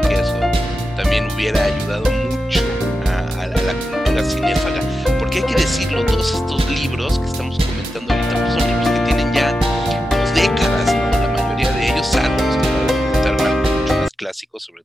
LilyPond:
<<
  \new Staff \with { instrumentName = "Grand piano" } { \time 4/4 \key bes \major \tempo 4 = 119 << { d''8. <f' f''>4~ <f' f''>16 <d' d''>4 <d' d''>4 | <c' c''>4 <bes bes'>4 r4 <bes bes'>8. <d' d''>16 | ees''8. <f' f''>16 <ees' ees''>4 <c' c''>8. <c' c''>16 <c' c''>8. <bes bes'>16 | <a a'>2 r2 |
r2. <g'' bes''>8 <d'' f''>8~ | <d'' f''>8 r2 <f'' g'' bes''>8 g''8 <bes' d'' bes''>8~ | <bes' d'' bes''>8 r2. r8 | } \\ { r1 | r1 | r1 | r1 |
<bes d' f' d''>8 <bes d' f' d''>8 <bes d' f' f''>8 <bes d' f' d''>8 <bes d' f' d''>8 <bes d' f' d''>8 r4 | <bes d' g' d''>8 <bes d' g' a'>8 <bes d' g' d''>8 <bes d' g' f''>8 <bes d' g' f''>8 r4. | <c' ees' g' ees''>8 <c' ees' g' a'>8 <c' ees' g' ees''>8 <c' ees' g' c''>8 <c' ees' g' ees''>8 <c' ees' g' ees''>8 <c' ees' g' ees''>8 <c' ees' g' ees''>8 | } >> }
  \new Staff \with { instrumentName = "Grand piano" } { \time 4/4 \key bes \major <f bes d'>4. r2 r8 | r4. <g bes d'>2~ <g bes d'>8 | <g c' ees'>1 | r8 <a c' f'>4. <a c' f'>8 r4. |
<bes, f>4. r2 r8 | bes,4. r2 r8 | <c g>4. r2 r8 | }
  \new Staff \with { instrumentName = "Steel-string acoustic guitar" } { \time 4/4 \key bes \major r1 | r1 | r1 | r1 |
r1 | r1 | d'8 c'8 bes8 c'16 r8. c'16 r4 r16 | }
  \new Staff \with { instrumentName = "Tonewheel organ" } { \time 4/4 \key bes \major r1 | r1 | r1 | r1 |
<f f'>1 | <g g'>1~ | <g g'>1 | }
  \new Staff \with { instrumentName = "Tonewheel organ" } { \clef bass \time 4/4 \key bes \major r1 | r1 | r1 | r1 |
<d bes>1~ | <d bes>1 | <ees c'>1 | }
  \new Staff \with { instrumentName = "Fingered electric bass" } { \clef bass \time 4/4 \key bes \major bes,,4. bes,,8 bes,,4 d,8 a,,8 | bes,,4. bes,,8 bes,,4. r8 | c,4. c,8 c,4 ees,8 g,,8 | f,,4. f,,8 f,,4. r8 |
bes,,8. c,16 bes,,4 bes,,4. a,,8 | bes,,8. d,16 bes,,4 bes,,2 | c,8. d,16 c,4 c,4. g,,8 | }
  \new DrumStaff \with { instrumentName = "Drums" } \drummode { \time 4/4 <hh bd>16 hh16 hh8 <hh bd sn>8 hh8 <hh bd>8 hh8 <hh bd sn>8 hh8 | <hh bd>8 hh8 <hh bd sn>8 hh8 <hh bd>8 hh8 <hh bd sn>8 hh8 | <hh bd>16 hh16 hh8 <hh bd sn>8 hh8 <hh bd>8 hh8 <hh bd sn>8 hh8 | <hh bd>16 hh16 hh8 <hh bd sn>8 hh8 <hh bd>8 hh8 <hh bd sn>8 hh8 |
<cymc bd>16 hh16 hh8 <hh bd sn>8 hh8 <hh bd>8 hh8 <hh bd sn>8 hh8 | <hh bd>8 <hh tomfh>8 <hh bd sn>8 <hh tomfh>8 <hh bd>8 hh8 <hh bd sn>8 <hh tomfh>8 | <hh bd>8 <hh tomfh>8 <hh bd sn>8 <hh tomfh>8 <hh bd>8 hh8 <hh bd sn>8 <hh tomfh>8 | }
>>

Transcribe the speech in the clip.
Que eso también hubiera ayudado mucho a, la cultura cinéfaga. Porque hay que decirlo, todos estos libros que estamos comentando ahorita, pues son libros que tienen ya dos décadas, ¿no? La mayoría de ellos, salvo los que acaba de comentar Marco, mucho más clásicos, sobre